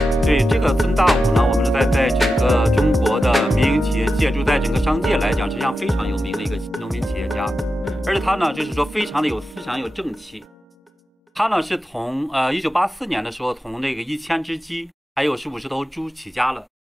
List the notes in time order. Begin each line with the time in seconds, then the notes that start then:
Already playing: D#1 A#3 D#4 G4 C#5
0.12 shaker
0.23 kick, shaker
0.39 mid tom, shaker
0.51 kick, cross-stick, shaker
0.68 G1, shaker
0.79 F1, cross-stick, shaker
0.96 shaker
1.07 D#1 A#3 D#4 G4 C#5, cross-stick, clap, shaker
1.24 mid tom, shaker
1.35 A#1 A#3 C#4 F4 C#5, kick, cross-stick, shaker
1.53 shaker
1.65 shaker
1.81 G#1, cross-stick, shaker
1.93 F5, kick, shaker
2.09 D#5, shaker
2.21 C#5, cross-stick, clap, shaker
2.37 A#1 A#4, shaker
2.48 C2 G3 C4 D#4 C5, shaker
2.66 mid tom, shaker
2.78 G1, cross-stick, shaker
2.94 C2, shaker
3.06 cross-stick, shaker
3.22 A#1, shaker
3.33 G3 C4 D#4 G4, cross-stick, clap, shaker
3.51 G1, mid tom, shaker
3.61 G#1 G#3 A#3 D#4 A#4, kick, cross-stick, shaker
3.91 shaker
4.07 cross-stick, shaker
4.19 kick, shaker
4.46 D#1 G3 C#4 D#4 A#4, cross-stick, shaker
4.65 shaker
4.76 kick, shaker
5.03 F1 G3 C#4 D#4 A#4, cross-stick, shaker
5.21 shaker
5.32 kick, cross-stick, shaker
5.61 cross-stick, shaker
5.77 shaker
5.88 A#1 F3 A#3 C#4 A#4, kick, cross-stick, shaker
6.18 shaker
6.34 cross-stick, shaker
6.45 kick, shaker
6.74 cross-stick, shaker
6.90 A#1, shaker
7.01 C2 G3 C4 D#4 C5, kick, shaker
7.29 G3 C4 D#4 C5, cross-stick, shaker
7.47 A#1, shaker
7.59 G1, kick, cross-stick, shaker
7.87 A#1, cross-stick, shaker
8.04 shaker
8.14 G#3 A#3 D#4 A4, kick, cross-stick, shaker
8.23 A#4
8.44 shaker
8.60 cross-stick, shaker
8.72 kick, shaker
8.99 G3 C#4 D#4 A#4, cross-stick, shaker
9.17 shaker
9.29 kick, shaker
9.56 G3 C#4 D#4 A#4, cross-stick, shaker
9.73 shaker
9.85 kick, cross-stick, shaker
10.14 cross-stick, shaker
10.30 shaker
10.41 F3 A#3 C#4 A#4, cross-stick, shaker
10.71 shaker
10.87 cross-stick, shaker
10.99 shaker
11.27 cross-stick, shaker
11.44 shaker
11.54 G3 C4 D#4 C5, shaker
11.82 G3 C4 C#4 C5, cross-stick, shaker
11.90 D#4
12.00 shaker
12.12 cross-stick, shaker
12.40 cross-stick, shaker
12.56 shaker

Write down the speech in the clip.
对这个孙大武呢，我们是在在整个中国的民营企业界，就在整个商界来讲，实际上非常有名的一个农民企业家。嗯，而且他呢，就是说非常的有思想、有正气。他呢是从呃一九八四年的时候从那个一千只鸡还有十五十头猪起家了，